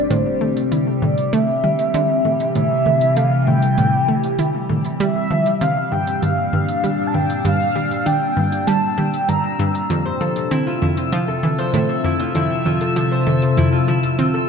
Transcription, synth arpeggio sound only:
0.10 0.33 A2 loud
0.41 0.64 A3 medium
0.72 0.94 E4 medium
1.02 1.31 A2 medium
1.33 1.46 A3 loud
1.64 1.86 G3 medium
1.94 2.17 D3 loud
2.25 2.48 A2 medium
2.56 2.78 A2 medium
2.86 3.09 A2 medium
3.17 3.46 A3 medium
3.48 3.77 A2 medium
3.78 4.01 A2 loud
4.08 4.31 A3 medium
4.39 4.62 E4 medium
4.69 4.99 A2 medium
5.00 5.14 G3 loud
5.31 5.53 F3 medium
5.61 5.84 C3 medium
5.92 6.15 G2 medium
6.22 6.45 G2 medium
6.53 6.76 G2 medium
6.84 7.13 G3 medium
7.14 7.44 G2 medium
7.45 7.68 G2 loud
7.76 7.98 G3 medium
8.06 8.29 D4 medium
8.37 8.66 G2 medium
8.67 8.81 G3 loud
8.98 9.12 G3 medium
9.29 9.51 G2 medium
9.59 9.82 G2 loud
9.90 10.13 F2 loud
10.21 10.43 F3 medium
10.51 10.74 C4 medium
10.82 11.11 F2 medium
11.12 11.26 F3 loud
11.43 11.66 E3 medium
11.74 11.96 A2 loud
12.04 12.27 F2 medium
12.35 12.58 F2 medium
12.65 12.88 F2 medium
12.96 13.25 F3 medium
13.27 13.56 F2 medium
13.58 13.80 F2 loud
13.88 14.11 F3 medium
14.19 14.41 C4 medium

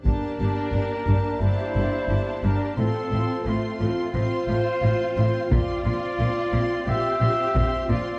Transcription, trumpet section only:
0.05 1.38 A#4 medium
1.42 2.44 C5 medium
2.44 2.78 A#4 medium
2.78 3.45 A4 medium
3.47 4.15 F4 medium
4.14 5.51 C5 medium
5.51 6.85 D5 medium
6.87 7.89 E5 medium
7.89 8.18 D5 medium

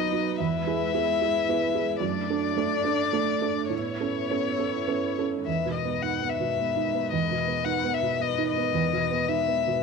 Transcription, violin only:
0.00 0.35 D#5 medium
0.40 1.99 E5 medium
2.02 3.68 D5 medium
3.71 5.21 C#5 soft
5.46 5.72 E5 soft
5.74 6.04 D#5 soft
6.02 6.31 F#5 soft
6.29 7.11 E5 soft
7.12 7.66 D#5 soft
7.65 7.95 F#5 soft
7.94 8.23 E5 soft
8.21 8.49 D#5 soft
8.49 9.30 D#5 soft
9.28 9.82 E5 medium

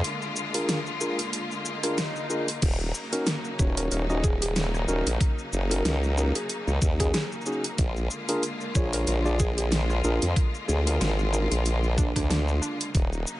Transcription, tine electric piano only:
0.54 0.78 D4 medium
0.54 0.78 F4 medium
0.54 0.78 G#4 medium
0.54 0.78 A#4 medium
1.01 1.18 D4 medium
1.01 1.18 F4 medium
1.01 1.18 G#4 medium
1.01 1.18 A#4 medium
1.84 1.97 D4 medium
1.84 1.97 F4 medium
1.84 1.97 G#4 medium
1.84 1.97 A#4 medium
2.30 2.47 D4 medium
2.30 2.47 F4 medium
2.30 2.47 G#4 medium
2.30 2.47 A#4 medium
3.13 3.26 C#4 loud
3.13 3.26 D#4 medium
3.13 3.26 F#4 medium
3.13 3.26 A#4 loud
3.59 4.05 C#4 medium
3.59 4.05 D#4 medium
3.59 4.05 F#4 medium
3.59 4.05 C#5 medium
4.10 4.23 C#4 loud
4.10 4.23 D#4 medium
4.10 4.23 F#4 medium
4.10 4.23 D#5 loud
4.88 5.06 C#4 loud
4.88 5.06 D#4 medium
4.88 5.06 F#4 medium
4.88 5.06 A#4 loud
5.71 5.95 C#4 medium
5.71 5.95 D#4 medium
5.71 5.95 F#4 medium
5.71 5.95 A#4 medium
6.17 6.35 C#4 medium
6.17 6.35 D#4 medium
6.17 6.35 F#4 medium
6.17 6.35 A#4 medium
7.00 7.14 C#4 medium
7.00 7.14 D#4 medium
7.00 7.14 F#4 medium
7.00 7.14 G#4 loud
7.46 7.64 C#4 medium
7.46 7.64 D#4 medium
7.46 7.64 F#4 medium
7.46 7.64 G#4 medium
8.29 8.42 D4 loud
8.29 8.42 F4 medium
8.29 8.42 G#4 medium
8.29 8.42 A#4 loud
8.75 9.21 D4 medium
8.75 9.21 F4 medium
8.75 9.21 G#4 medium
8.75 9.21 C#5 medium
9.25 9.39 D4 loud
9.25 9.39 F4 medium
9.25 9.39 G#4 medium
9.25 9.39 D5 loud
10.04 10.22 D4 loud
10.04 10.22 F4 medium
10.04 10.22 G#4 medium
10.04 10.22 A#4 loud
10.87 11.11 D4 medium
10.87 11.11 F4 medium
10.87 11.11 G#4 medium
10.87 11.11 A#4 medium
11.33 11.51 D4 medium
11.33 11.51 F4 medium
11.33 11.51 G#4 medium
11.33 11.51 A#4 medium

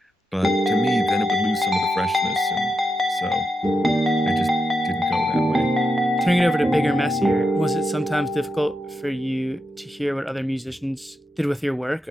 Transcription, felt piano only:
0.42 3.59 G3 medium
0.42 3.59 D4 medium
0.42 3.60 A4 medium
0.42 3.61 A#4 medium
3.63 3.85 G3 medium
3.63 3.85 D4 soft
3.63 3.85 A4 soft
3.63 3.86 A#4 medium
3.83 5.30 D#3 medium
3.83 5.31 A#3 medium
3.83 5.31 G4 medium
3.83 5.32 D5 medium
5.33 5.55 D#3 soft
5.33 5.53 A#3 soft
5.33 5.55 G4 soft
5.33 5.56 D5 medium
5.53 6.58 C3 medium
5.53 6.59 A#3 medium
5.53 6.60 D#4 medium
5.53 6.60 C5 medium
6.61 7.25 C3 medium
6.61 7.25 A#3 soft
6.61 7.26 D#4 soft
6.61 7.26 C5 medium
7.21 10.63 G3 medium
7.21 10.66 D4 medium
7.27 10.68 A4 medium
7.27 10.71 A#4 loud

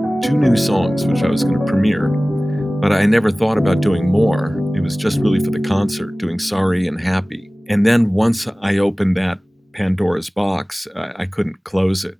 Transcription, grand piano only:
0.00 0.42 C#3 medium
0.00 0.42 F#3 medium
0.00 0.43 A3 medium
0.00 0.73 F#4 medium
0.42 0.60 C#3 loud
0.42 0.60 F#3 medium
0.42 0.60 A3 medium
0.42 0.61 E4 loud
0.71 0.89 C#3 medium
0.71 0.90 F#3 medium
0.71 0.90 A3 medium
0.71 0.90 F#4 medium
1.01 1.25 C#3 medium
1.01 1.25 F#3 medium
1.01 1.25 A3 medium
1.01 1.25 F#4 medium
1.40 1.76 C#3 medium
1.40 1.76 F#3 medium
1.40 1.76 A3 medium
1.40 1.77 F#4 medium
1.99 2.17 D3 loud
1.99 2.17 G3 medium
1.99 2.17 B3 medium
1.99 2.18 G4 loud
2.28 2.46 D3 medium
2.28 2.47 G3 medium
2.28 2.47 B3 medium
2.28 2.47 G4 medium
2.57 3.05 D3 medium
2.57 3.05 G3 medium
2.57 3.06 B3 medium
2.57 3.06 G4 medium
3.56 3.74 D3 medium
3.56 3.74 G3 medium
3.56 3.74 B3 medium
3.56 3.75 E4 loud
3.85 4.03 D3 medium
3.85 4.03 G3 medium
3.85 4.04 B3 medium
3.85 4.04 G4 medium
4.14 4.38 D3 medium
4.14 4.39 G3 medium
4.14 4.39 B3 medium
4.14 4.39 G4 medium
4.54 4.89 D3 medium
4.54 4.90 G3 medium
4.54 4.90 B3 medium
4.54 4.90 G4 medium
5.10 8.57 C#3 medium
5.10 8.60 A3 medium
5.17 8.64 F#4 medium

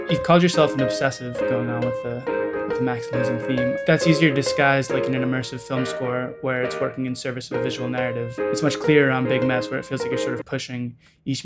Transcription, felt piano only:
0.00 0.11 C#5 loud
0.09 0.83 C5 loud
0.79 1.36 D#5 loud
1.35 1.80 C5 medium
1.35 1.41 C#5 medium
1.82 2.28 C5 medium
2.27 2.55 A#4 medium
2.53 2.71 G#4 medium
2.70 3.16 A#4 medium
3.13 3.56 C#5 medium
3.57 4.03 C#5 loud
4.01 4.45 C5 medium
4.46 4.91 C5 loud
4.89 6.59 A#4 medium
7.54 7.64 A#4 medium
7.98 8.36 C5 medium
8.40 8.83 G#4 medium
8.84 9.42 A#4 medium
9.42 10.00 C5 medium
10.00 10.42 A#4 medium

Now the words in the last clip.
You've called yourself an obsessive going on with the with the maximalism theme. That's easier disguised like in an immersive film score where it's working in service of a visual narrative. It's much clearer on Big Mess where it feels like you're sort of pushing each